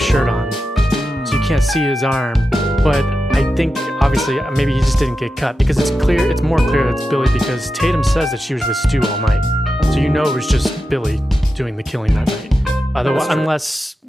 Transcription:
Already playing: F#3 E4 G#4 A4 B4
0.07 A#1 A#3 F4, kick, closed hi-hat
0.12 G#4 D5
0.16 F5
0.51 snare, closed hi-hat
0.76 G#1 D#5, kick, snare
0.90 snare, closed hi-hat
1.16 muted fingered electric bass stroke
1.31 G#1 D5, closed hi-hat
1.58 kick
1.69 G5 G#5, closed hi-hat
2.12 muted fingered electric bass stroke, closed hi-hat
2.35 A#1, kick
2.52 G1 G3 F4 G#4 F5, snare, closed hi-hat
2.56 A#4
2.63 B4
2.78 G1, kick
2.93 G1 D5, closed hi-hat
3.30 C3 C4 D5, kick, closed hi-hat
3.34 C2 D#4 D#5
3.39 A#4
3.75 C5, snare, closed hi-hat
4.02 A#1, kick
4.15 C5, snare, closed hi-hat
4.41 muted fingered electric bass stroke
4.55 A#1, closed hi-hat
4.82 kick, snare
4.94 kick, closed hi-hat
5.36 muted fingered electric bass stroke, closed hi-hat
5.60 C2, kick
5.76 B1 B2 B3 D4 A4, snare, closed hi-hat
6.03 B1, kick
6.18 B1 B4, closed hi-hat
6.55 A#2 A#3, kick, closed hi-hat
6.59 A#1 C#4 C5
6.63 G#4
6.76 C#5
7.00 closed hi-hat
7.24 G#1 D#5, kick, snare
7.39 snare, closed hi-hat
7.66 muted fingered electric bass stroke
7.80 G#1 C#5, closed hi-hat
8.06 kick, snare
8.20 G5, closed hi-hat
8.61 F5, muted fingered electric bass stroke, closed hi-hat
8.84 A#1, kick
9.02 F5, snare, closed hi-hat
9.27 G1, kick
9.43 A#1, closed hi-hat
9.66 D#5
9.79 D#2 D#3 C#4, kick, closed hi-hat
9.85 F4 G4
10.25 snare, closed hi-hat
10.49 C#2, kick, snare
10.63 snare, closed hi-hat
10.90 muted fingered electric bass stroke
11.04 C#2, closed hi-hat
11.31 kick, snare
11.43 kick, closed hi-hat
11.85 muted fingered electric bass stroke, closed hi-hat
12.08 D#2, kick
12.26 snare, closed hi-hat
12.51 C2, kick
12.66 C2 C5, closed hi-hat
13.03 F3 D#4
13.07 G4 G#4 C5
13.11 A#4

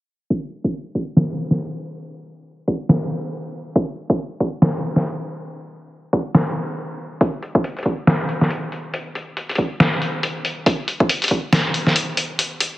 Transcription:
0.30 kick
0.64 kick
0.95 kick
1.17 snare
1.51 snare
2.68 kick
2.89 snare
3.76 kick
4.10 kick
4.40 kick
4.62 snare
4.96 snare
6.13 kick
6.35 snare
7.21 kick, closed hi-hat
7.43 closed hi-hat
7.55 kick
7.64 closed hi-hat
7.77 closed hi-hat
7.79 closed hi-hat
7.83 kick, closed hi-hat
8.07 snare, closed hi-hat
8.29 closed hi-hat
8.41 snare
8.50 closed hi-hat
8.72 closed hi-hat
8.94 closed hi-hat
9.15 closed hi-hat
9.37 closed hi-hat
9.49 closed hi-hat
9.51 closed hi-hat
9.55 kick, closed hi-hat
9.80 snare, closed hi-hat
10.02 closed hi-hat
10.23 closed hi-hat
10.45 closed hi-hat
10.66 kick, closed hi-hat
10.88 closed hi-hat
11.00 kick
11.09 closed hi-hat
11.22 closed hi-hat
11.24 closed hi-hat
11.28 kick, closed hi-hat
11.53 snare, closed hi-hat
11.74 closed hi-hat
11.87 snare
11.96 closed hi-hat
12.17 closed hi-hat
12.39 closed hi-hat
12.61 closed hi-hat

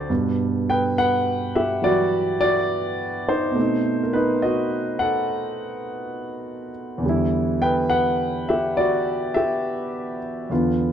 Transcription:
Already playing: D2 D3 F#3 C4 D4 F#4 A4 C5 D5
0.10 G2 B2
0.70 B4 G5
0.98 B4 F#5
1.55 G4 E5
1.82 E3 F#3 G3 F#4 D5
2.41 F#4 D5
3.29 D#4 C5
3.51 B2 A3
3.58 C4 D#4
4.03 A#4
4.13 D#4 B4
4.42 F#4 D#5
4.99 A4 F#5
6.98 E2 D3
7.06 G3 E4
7.62 B4 G5
7.90 B4 F#5
8.49 G4 E5
8.77 F#4 D5
9.34 G4 E5
10.50 E2 D3 B3 F4

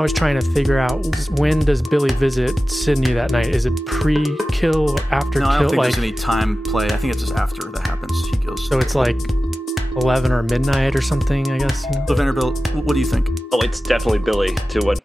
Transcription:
0.08 E1 E4, cabasa
0.17 finger snap, kick, cabasa
0.32 E4
0.41 E2, closed hi-hat
0.56 E1, cabasa
0.65 E4, kick, cabasa
0.89 E1 E4, closed hi-hat
1.04 cabasa
1.13 finger snap, kick, cabasa
1.28 B1 E4
1.37 closed hi-hat
1.52 E1 E4, cabasa
1.61 kick, cabasa
1.76 E2
1.85 E4, closed hi-hat
2.00 cabasa
2.09 E4, finger snap, kick, cabasa
2.23 E1
2.33 E1, closed hi-hat
2.48 E1 E4, cabasa
2.57 kick, cabasa
2.72 E4
2.81 E1, closed hi-hat
2.96 cabasa
3.05 E4, finger snap, kick, cabasa
3.20 B1
3.29 E4, closed hi-hat
3.44 E1, cabasa
3.53 kick, cabasa
3.68 E2 E4
3.77 closed hi-hat
3.92 F#1 E4, cabasa
4.01 kick, cross-stick, cabasa
4.16 cross-stick
4.25 F#4, closed hi-hat
4.40 E4, cross-stick, cabasa
4.49 E4, kick, cabasa
4.64 E4
4.73 E1, closed hi-hat
4.88 E4, cabasa
4.97 finger snap, kick, cabasa
5.12 B1 E4
5.21 E4, closed hi-hat
5.36 E1, cabasa
5.45 E4, kick, cabasa
5.60 E2
5.69 E4, closed hi-hat
5.84 E4, cabasa
5.93 finger snap, kick, cabasa
6.08 E1 E4
6.17 E1, closed hi-hat
6.32 E1 E4, cabasa
6.41 E4, kick, cabasa
6.65 E1 E4, closed hi-hat
6.80 cabasa
6.89 E4, finger snap, kick, cabasa
7.04 B1 E4
7.13 closed hi-hat
7.28 E1 E4, cabasa
7.37 kick, cabasa
7.52 E4
7.61 E4, closed hi-hat
7.76 E1, cabasa
7.85 E4, finger snap, kick, cabasa
8.09 E2 E4, closed hi-hat
8.24 E1 E4, cabasa
8.33 kick, cabasa
8.48 E4
8.57 E1, closed hi-hat
8.72 E4, cabasa
8.81 E4, finger snap, kick, cabasa
8.96 B1
9.05 E4, closed hi-hat
9.20 E1, cabasa
9.29 E4, kick, cabasa
9.44 E2 E4
9.53 closed hi-hat
9.68 E4, cabasa
9.77 finger snap, kick, cabasa
9.92 E1 E4
10.01 E1 E4, closed hi-hat
10.16 E1, cabasa
10.25 E4, kick, cabasa
10.49 E1 E4, closed hi-hat
10.64 E4, cabasa
10.73 finger snap, kick, cabasa
10.88 B1 E4
10.97 closed hi-hat
11.12 E1 E4, cabasa
11.21 E4, kick, cabasa
11.45 E4, closed hi-hat
11.60 E1 D4, cabasa
11.69 finger snap, kick, cabasa
11.84 G1 E5
11.93 E1, closed hi-hat
12.08 B1 B4, cabasa
12.17 kick, cabasa
12.32 E4
12.41 E1 E4, closed hi-hat
12.56 cabasa
12.65 E4, finger snap, kick, cabasa
12.80 B1
12.89 E4, closed hi-hat
13.04 E1 E4, cabasa
13.13 kick, cabasa
13.28 E2 E4
13.37 closed hi-hat
13.52 E4, cabasa
13.61 E4, finger snap, kick, cabasa
13.76 E1
13.85 E1 E4, closed hi-hat
14.00 E1, cabasa
14.09 E4, kick, cabasa
14.24 E4
14.33 E1, closed hi-hat
14.48 E4, cabasa
14.57 finger snap, kick, cabasa
14.72 B1 E4
14.81 E4, closed hi-hat
14.96 E1, cabasa

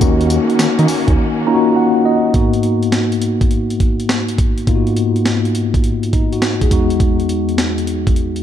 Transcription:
Already playing: F#4
0.01 D#2 D#3 A#3 C#4 D#4 F#4, kick, closed hi-hat, tambourine
0.21 closed hi-hat
0.30 closed hi-hat, tambourine
0.50 closed hi-hat
0.59 D#3, snare, closed hi-hat, tambourine
0.79 D#3, closed hi-hat
0.88 open hi-hat, tambourine
1.08 D#2, kick, closed hi-hat
1.46 A#3 C#4 D#4 F4 A#5
1.54 F#4
1.76 F#5
2.05 D#5
2.34 G#2 A#3 B3 D#4 F#4, kick, closed hi-hat
2.53 closed hi-hat
2.63 closed hi-hat
2.83 closed hi-hat
2.92 snare, closed hi-hat
3.12 closed hi-hat
3.22 closed hi-hat
3.41 kick, closed hi-hat
3.51 closed hi-hat
3.70 closed hi-hat
3.80 kick, closed hi-hat
4.00 closed hi-hat
4.09 snare, closed hi-hat
4.28 closed hi-hat
4.38 kick, closed hi-hat
4.58 closed hi-hat
4.66 G#2 A#3 B3 D#4 F4, kick, closed hi-hat
4.75 F#4
4.87 closed hi-hat
4.97 closed hi-hat
5.16 closed hi-hat
5.26 snare, closed hi-hat
5.45 closed hi-hat
5.55 closed hi-hat
5.74 kick, closed hi-hat
5.84 closed hi-hat
6.03 closed hi-hat
6.13 D#4, kick, closed hi-hat
6.33 F#4, closed hi-hat
6.42 snare, closed hi-hat
6.61 G#4, kick, closed hi-hat
6.71 E2 G#3 B3 D#4 F#4, kick, closed hi-hat
6.90 closed hi-hat
7.00 kick, closed hi-hat
7.20 closed hi-hat
7.29 closed hi-hat
7.49 closed hi-hat
7.58 snare, closed hi-hat
7.78 closed hi-hat
7.87 closed hi-hat
8.07 kick, closed hi-hat
8.16 closed hi-hat
8.36 closed hi-hat

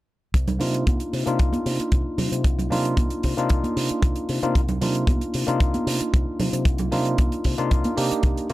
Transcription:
0.34 C2, kick, closed hi-hat
0.48 closed hi-hat, low conga
0.59 C3 A#3 D4 D#4 F4, open hi-hat, low conga
0.74 closed hi-hat
0.87 C2, kick, closed hi-hat, high conga
1.00 closed hi-hat
1.13 C3, open hi-hat
1.26 C3 A#3 D4 D#4 F4, closed hi-hat
1.39 C2, kick, closed hi-hat
1.53 closed hi-hat, high conga
1.66 C3, open hi-hat
1.79 muted fingered electric bass stroke, closed hi-hat
1.92 C2, kick, closed hi-hat
2.18 C3, open hi-hat, low conga
2.32 C3, closed hi-hat
2.44 C2, kick, closed hi-hat
2.59 closed hi-hat, low conga
2.70 C3 A#3 D4 D#4 F4, open hi-hat, low conga
2.85 closed hi-hat
2.97 C2, kick, closed hi-hat, high conga
3.10 closed hi-hat
3.23 C3, kick, open hi-hat
3.37 C3 A#3 D4 D#4 F4, closed hi-hat
3.49 C2, kick, closed hi-hat
3.64 closed hi-hat, high conga
3.76 C3, open hi-hat
3.89 muted fingered electric bass stroke, closed hi-hat
4.02 C2, kick, closed hi-hat
4.16 closed hi-hat
4.29 C3, open hi-hat
4.42 C3 A#3 D4 D#4 F4, closed hi-hat, high conga
4.55 C2, kick, closed hi-hat
4.68 closed hi-hat, low conga
4.81 C3 A#3 D4 D#4 F4, open hi-hat, low conga
4.95 closed hi-hat
5.07 C2, kick, closed hi-hat, high conga
5.21 closed hi-hat
5.34 C3, open hi-hat
5.46 C3 A#3 D4 D#4 F4, closed hi-hat
5.60 C2, kick, closed hi-hat
5.74 closed hi-hat, high conga
5.87 C3, open hi-hat
6.00 muted fingered electric bass stroke, closed hi-hat
6.14 C2, kick, closed hi-hat
6.39 C3, open hi-hat, low conga
6.53 C3, closed hi-hat
6.65 C2, kick, closed hi-hat
6.78 closed hi-hat, low conga
6.91 C3 A#3 D4 D#4 F4, open hi-hat, low conga
7.05 closed hi-hat
7.18 C2, kick, closed hi-hat, high conga
7.32 closed hi-hat
7.44 C3, kick, open hi-hat
7.58 C3 A#3 D4 D#4 F4, closed hi-hat
7.71 C2, kick, closed hi-hat
7.84 closed hi-hat, high conga
7.97 C3 A#3 D4 D#4 G4, open hi-hat
8.11 muted fingered electric bass stroke, closed hi-hat
8.23 C2, kick, closed hi-hat
8.37 closed hi-hat
8.50 C3 A#3 C4 D#4, open hi-hat

